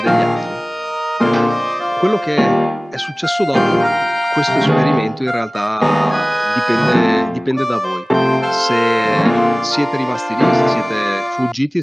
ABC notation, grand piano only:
X:1
M:4/4
L:1/16
Q:1/4=104
K:Bbmix
V:1 name="Grand piano" clef=bass
[B,,,B,,E,F,B,F]2 z6 [B,,,B,,D,B,CF]2 z6 | [E,,E,G,B,F]2 z6 [B,,,B,,E,G,B,F]2 z4 z/2 C,,/2 _D,,/2 =D,,/2 | [E,,E,A,_CA]2 z6 [E,,E,A,CA]2 z4 z/2 D,,/2 E,,/2 _F,,/2 | [F,,F,=A,C=A]2 z6 [C,,C,F,A,CA]2 z4 z/2 G,,,/2 _A,,,/2 =A,,,/2 |
[B,,,B,,D,B,CF]2 z6 [F,,,F,,D,B,CF]2 z6 |]